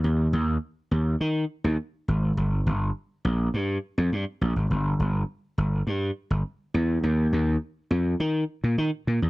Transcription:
\new Staff \with { instrumentName = "Slap bass" } { \clef bass \time 4/4 \key ees \mixolydian \tempo 4 = 103 ees,8 ees,8 r8 ees,8 ees8 r16 ees,16 r8 aes,,8 | g,,8 g,,8 r8 bes,,8 g,8 r16 f,16 g,16 r16 bes,,16 aes,,16 | g,,8 g,,8 r8 g,,8 g,8 r16 g,,16 r8 e,8 | ees,8 ees,8 r8 f,8 ees8 r16 bes,16 ees16 r16 bes,16 e,16 | }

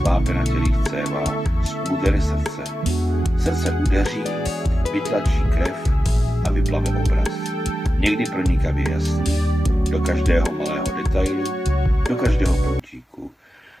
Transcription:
<<
  \new Staff \with { instrumentName = "Analog synth pad" } { \time 4/4 \key e \dorian \tempo 4 = 75 << { <a' cis'''>2.~ <a' cis'''>8 fis''8~ | fis''4. e''2~ e''8 | g''2. d''4 | <cis'' cis'''>1 | } \\ { e''2.~ e''8 gis'8~ | gis'1 | a'2. g'4 | fis'1 | } >> }
  \new Staff \with { instrumentName = "Steel-string acoustic guitar" } { \time 4/4 \key e \dorian r1 | r4 b'16 d''16 cis''8 b'16 gis'4. r16 | r1 | r1 | }
  \new Staff \with { instrumentName = "Tine electric piano" } { \time 4/4 \key e \dorian r1 | r1 | r1 | r2. <fis' d''>16 <d' b'>8 <cis' a'>16 | }
  \new Staff \with { instrumentName = "Tine electric piano" } { \time 4/4 \key e \dorian <d a b cis' e'>2.~ <d a b cis' e'>8 <e gis b d' fis'>8~ | <e gis b d' fis'>2.~ <e gis b d' fis'>8 r8 | <e g a d' g'>2. <dis g ais d' g'>4 | <fis a cis' fis'>1 | }
  \new Staff \with { instrumentName = "Fingered electric bass" } { \clef bass \time 4/4 \key e \dorian b,,4 r8. e,16 r8 d,8 r8 e,8 | e,4 r8. e,16 r8 d,8 r16 cis,16 ais,,8 | a,,4 r8. d,16 r8 cis,8 dis,8 dis,8 | d,4 r8. d,16 r8 cis,8 r16 b,,16 c,8 | }
  \new DrumStaff \with { instrumentName = "Drums" } \drummode { \time 4/4 <hh bd>16 hh16 hh16 <hh bd>16 <hh ss>16 hh16 hh16 <hh bd ss>16 hh16 hh16 <hh bd>8 <hh ss>16 hh16 hho8 | <hh bd>16 hh16 hh16 <hh bd>16 <hh ss>16 hh16 hho16 <hh bd>16 hh16 hh16 <hh bd>16 bd16 <hh ss>16 <hh bd>16 <hho bd>8 | <hh bd>16 hh16 hh16 <hh bd>16 <hh ss>16 hh16 hh16 <hh bd ss>16 hh16 hh16 <hh bd>8 <hh ss>16 hh16 hho8 | <hh bd>16 hh16 hh16 <hh bd>16 <hh ss>16 hh16 hh16 <hh bd ss>16 hh16 hh16 hh16 bd16 <hh ss>16 <hh bd>16 <hho bd>8 | }
>>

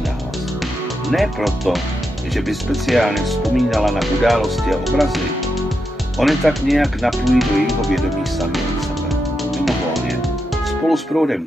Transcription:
<<
  \new Staff \with { instrumentName = "Analog synth lead" } { \time 4/4 \key fis \phrygian \tempo 4 = 106 r1 | r4 a'4 cis''8. b'8. a'8 | a'8 fis'4. r2 | r8 fis'8 g'4 e'4 d'4 |
d'4 e'8 eis'4 gis'8 r4 | }
  \new Staff \with { instrumentName = "Analog synth pad" } { \time 4/4 \key fis \phrygian << { <a fis'>1 | <fis fis'>1~ | <fis fis'>1 | <g e'>1 |
<a fis'>2 <gis eis'>4 r4 | } \\ { <d b>1 | <cis a>1~ | <cis a>1 | <d b>1~ |
<d b>2 <cis bis>4 r4 | } >> }
  \new Staff \with { instrumentName = "Analog synth bass" } { \clef bass \time 4/4 \key fis \phrygian b,,8 b,,8 b,,16 r16 b,,8 b,,16 r16 b,,8 b,,8 b,,16 b,,16 | fis,,8 fis,,8 fis,,16 r16 fis,,8 fis,,16 r16 fis,,8 fis,,8 fis,,16 fis,,16 | fis,,8 fis,,8 fis,,16 r16 fis,,8 fis,,16 r16 fis,,8 fis,,8 fis,,16 fis,,16 | e,,8 e,,8 e,,16 r16 e,,8 e,,16 r16 e,,8 e,,8 e,,16 e,,16 |
b,,8 b,,8 b,,16 r16 b,,8 cis,16 r16 cis,8 r4 | }
  \new DrumStaff \with { instrumentName = "Drums" } \drummode { \time 4/4 <hh bd>16 hh16 hh16 hh16 <hh sn>16 hh16 hh16 hh16 <hh bd>16 hh16 <hh bd>16 hh16 <hh sn>16 hh16 <hh bd>16 hh16 | <hh bd>16 hh16 hh16 hh16 <hh sn>16 hh16 hh16 hh16 <hh bd>16 hh16 <hh bd>16 hh16 <hh sn>16 hh16 <hh bd>16 hh16 | <hh bd>16 hh16 hh16 hh16 <hh sn>16 hh16 hh16 hh16 <hh bd>16 hh16 <hh bd>16 hh16 <hh sn>16 hh16 <hh bd>16 hh16 | <hh bd>16 hh16 hh16 hh16 <hh sn>16 hh16 hh16 hh16 <hh bd>16 hh16 <hh bd>16 hh16 <hh sn>16 hh16 <hh bd>16 hh16 |
<hh bd>16 hh16 hh16 hh16 <hh sn>16 hh16 hh16 hh16 <hh bd>16 hh16 <hh bd>16 hh16 r4 | }
>>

